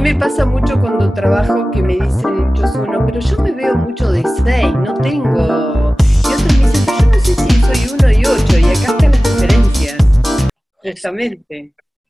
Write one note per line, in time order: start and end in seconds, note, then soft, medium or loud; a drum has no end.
0.00 0.15 G1 medium
0.13 0.21 G2 medium
0.24 0.37 A#3 medium
0.24 0.37 D4 medium
0.24 0.38 F4 medium
0.24 0.38 A4 medium
0.38 0.69 G1 medium
0.63 0.74 A#3 medium
0.63 0.74 D4 medium
0.63 0.74 F4 medium
0.63 0.74 A4 loud
0.75 0.84 G2 medium
0.88 1.07 A#3 medium
0.88 1.07 D4 medium
0.88 1.07 F4 medium
0.88 1.07 A4 medium
1.00 1.09 G2 medium
1.13 1.22 G2 soft
1.24 1.34 G2 medium
1.24 1.47 A#3 medium
1.24 1.47 D4 medium
1.24 1.47 F4 medium
1.24 1.47 A#4 medium
1.38 1.46 G1 medium
1.49 1.69 A#3 medium
1.49 1.69 D4 medium
1.49 1.69 F4 medium
1.49 1.69 A4 medium
1.74 1.93 C2 medium
2.00 2.15 C2 medium
2.13 2.21 C3 medium
2.24 2.37 A#3 medium
2.24 2.37 D4 medium
2.24 2.38 E4 medium
2.24 2.38 G4 loud
2.39 2.69 C2 medium
2.63 2.74 A#3 medium
2.63 2.74 D4 medium
2.63 2.74 E4 medium
2.63 2.74 G4 medium
2.74 2.84 C3 medium
2.88 3.06 A#3 medium
2.88 3.07 D4 medium
2.88 3.07 E4 medium
2.88 3.07 A4 loud
3.00 3.09 C2 medium
3.13 3.22 C2 soft
3.25 3.34 C2 medium
3.38 3.46 C2 medium
3.38 3.49 A#3 medium
3.38 3.49 D4 medium
3.38 3.49 E4 medium
3.38 3.49 G4 medium
3.63 3.74 A#3 medium
3.63 3.74 D4 medium
3.63 3.74 E4 medium
3.63 3.74 G4 loud
3.74 3.84 E2 medium
4.00 4.15 C2 medium
4.13 4.21 C3 medium
4.24 4.37 A#3 medium
4.24 4.37 D4 medium
4.24 4.38 E4 medium
4.24 4.38 G4 medium
4.38 4.69 C2 medium
4.63 4.74 A#3 medium
4.63 4.74 D4 medium
4.63 4.74 E4 medium
4.63 4.74 G4 loud
4.74 4.84 C3 medium
4.88 5.06 A#3 medium
4.88 5.07 D4 medium
4.88 5.07 E4 medium
4.88 5.07 G4 medium
5.00 5.09 C3 medium
5.13 5.22 C3 soft
5.24 5.34 C3 medium
5.24 5.47 A#3 medium
5.24 5.47 D4 medium
5.24 5.47 E4 medium
5.24 5.47 A4 loud
5.39 5.46 C2 medium
5.49 5.69 A#3 medium
5.49 5.69 D4 medium
5.49 5.69 E4 medium
5.49 5.69 G4 medium
5.75 5.93 A#1 medium
5.99 6.15 G1 loud
5.99 kick loud
5.99 closed hi-hat medium
5.99 crash loud
5.99 shaker soft
6.13 6.21 G2 medium
6.13 closed hi-hat soft
6.13 shaker soft
6.24 6.37 A#3 medium
6.24 6.37 D4 medium
6.24 6.38 F4 medium
6.24 6.38 A4 loud
6.24 open hi-hat loud
6.24 shaker medium
6.38 6.69 G1 medium
6.38 snare soft
6.38 closed hi-hat medium
6.38 shaker soft
6.49 kick loud
6.49 snare loud
6.49 closed hi-hat medium
6.49 shaker soft
6.63 6.74 A#3 medium
6.63 6.74 D4 medium
6.63 6.74 F4 medium
6.63 6.74 A4 loud
6.63 closed hi-hat soft
6.63 shaker soft
6.74 6.84 G2 medium
6.74 cross-stick medium
6.74 open hi-hat loud
6.74 shaker medium
6.88 7.06 A#3 loud
6.88 7.07 D4 medium
6.88 7.07 F4 medium
6.88 7.07 A#4 loud
6.88 closed hi-hat medium
6.88 shaker soft
6.99 7.09 G1 medium
6.99 kick loud
6.99 closed hi-hat medium
6.99 shaker soft
7.13 7.22 G1 soft
7.13 cross-stick medium
7.13 closed hi-hat soft
7.13 shaker soft
7.24 7.34 G1 loud
7.24 open hi-hat loud
7.24 shaker medium
7.38 7.46 G1 medium
7.38 7.49 A#3 medium
7.38 7.49 D4 medium
7.38 7.49 F4 medium
7.38 7.49 A4 medium
7.38 closed hi-hat medium
7.38 shaker soft
7.50 kick loud
7.50 snare loud
7.50 closed hi-hat medium
7.50 shaker soft
7.62 7.74 A#3 medium
7.62 7.74 D4 medium
7.62 7.74 F4 medium
7.62 7.74 G4 loud
7.62 closed hi-hat soft
7.62 shaker soft
7.74 7.84 A#1 loud
7.74 open hi-hat loud
7.74 shaker medium
7.88 closed hi-hat medium
7.88 shaker soft
7.99 8.14 G1 loud
7.99 kick loud
7.99 closed hi-hat medium
7.99 shaker soft
8.13 8.21 G2 loud
8.13 closed hi-hat soft
8.13 shaker soft
8.24 8.37 A#3 medium
8.24 8.37 D4 medium
8.24 8.38 F4 medium
8.24 8.38 A4 loud
8.24 open hi-hat loud
8.24 shaker medium
8.38 8.69 G1 medium
8.38 snare soft
8.38 closed hi-hat medium
8.38 shaker soft
8.49 kick loud
8.49 snare loud
8.49 closed hi-hat medium
8.49 shaker soft
8.63 8.74 A#3 loud
8.63 8.74 D4 medium
8.63 8.74 F4 medium
8.63 8.74 A4 loud
8.63 open hi-hat medium
8.63 shaker soft
8.74 8.84 G2 medium
8.74 open hi-hat loud
8.74 shaker medium
8.88 9.07 A#3 medium
8.88 9.07 D4 medium
8.88 9.07 F4 medium
8.88 9.07 A4 loud
8.88 closed hi-hat medium
8.88 shaker soft
8.99 9.09 G2 medium
8.99 kick loud
8.99 closed hi-hat medium
8.99 shaker soft
9.13 9.22 G2 soft
9.13 cross-stick medium
9.13 snare soft
9.13 closed hi-hat soft
9.13 shaker soft
9.24 9.34 G2 medium
9.24 9.47 A#3 medium
9.24 9.47 D4 medium
9.24 9.47 F4 medium
9.24 9.47 A#4 loud
9.24 open hi-hat loud
9.24 shaker medium
9.38 9.46 G1 medium
9.38 closed hi-hat medium
9.38 shaker soft
9.49 9.68 G2 medium
9.49 9.69 A#3 medium
9.49 9.69 D4 medium
9.49 9.69 F4 medium
9.49 9.69 A4 loud
9.49 kick loud
9.49 snare loud
9.49 closed hi-hat medium
9.49 shaker soft
9.63 closed hi-hat soft
9.63 shaker soft
9.74 9.84 C2 medium
9.74 open hi-hat loud
9.74 shaker medium
9.88 closed hi-hat medium
9.88 shaker soft
9.99 10.15 C2 loud
9.99 kick loud
9.99 closed hi-hat medium
9.99 shaker soft
10.13 10.21 C3 medium
10.13 closed hi-hat soft
10.13 shaker soft
10.24 10.37 A#3 loud
10.24 10.37 D4 medium
10.24 10.38 E4 medium
10.24 10.38 G4 loud
10.24 open hi-hat loud
10.24 shaker medium
10.38 10.50 C2 medium
10.38 snare soft
10.38 closed hi-hat medium
10.38 shaker soft